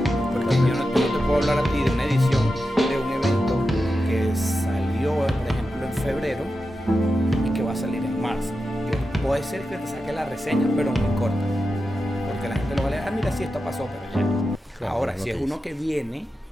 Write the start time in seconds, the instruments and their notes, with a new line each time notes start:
0.04 synth keys G3 A#3 D4 F4, string section A#4 D5 F5 C6, kick, closed hi-hat, tambourine
0.50 fm bass C3, closed hi-hat, tambourine
0.74 tambourine
0.96 snare, closed hi-hat, tambourine
1.20 fm bass A#1
1.41 fm bass C2, closed hi-hat, tambourine
1.65 kick, tambourine
1.87 kick, closed hi-hat, tambourine
2.10 fm bass C3, closed hi-hat
2.32 fm bass A2, kick, closed hi-hat, tambourine
2.56 tambourine
2.77 snare, closed hi-hat, tambourine
3.23 fm bass G2, synth keys G3 A#3 D4 F4, closed hi-hat, tambourine
3.47 fm bass C2, tambourine
3.67 synth keys F2 G3 A3 C4 E4, string section F3 A4 E5 G5, kick, crash
5.29 kick
5.50 kick
5.97 kick
6.86 synth keys F2 G3 A3 C4 E4
7.31 synth keys A#2 F3 A3 C4 D4, string section D4 F5, kick
8.93 kick
9.15 kick
10.50 synth keys A#2 F3 A3 C4 D4
10.95 synth keys G2 F3 G#3 B3 D4, string section B3 G4 G#4, kick
12.56 kick
12.78 kick
13.23 kick
14.14 synth keys G2 F3 G#3 B3 D4